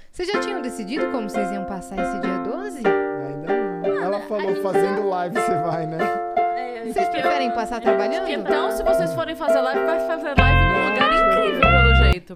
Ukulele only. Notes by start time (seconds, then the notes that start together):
0.34 C4 F4 A4 C5
0.96 C4 F4 A4 C5
1.34 C4 F4 C5
1.97 C4 F4 C5
2.23 C4 F4 A4 C5
2.84 D4 G4 A#4 D5
3.47 D4 G4 A#4 D5
3.84 D4 G4 D5
4.47 D4 G4 D5
4.73 D4 G4 A#4 D5
5.35 F4 A4 D5 F5
5.99 F4 A4 D5 F5
6.36 F4 A4 F5
6.98 F4 A4 F5
7.24 F4 A4 D5 F5
7.86 C4 G4 A#4 E5
8.48 C4 G4 A#4 E5
8.86 C4 A#4 E5
9.48 C4 A#4 E5
9.74 C4 G4 A#4 E5
10.36 C4 A4 C5 F5
10.74 C4 A4 F5
11.00 C4 A4 C5
11.37 C4 A4
11.63 C4 A4 C5 F5
11.99 C4 A4 F5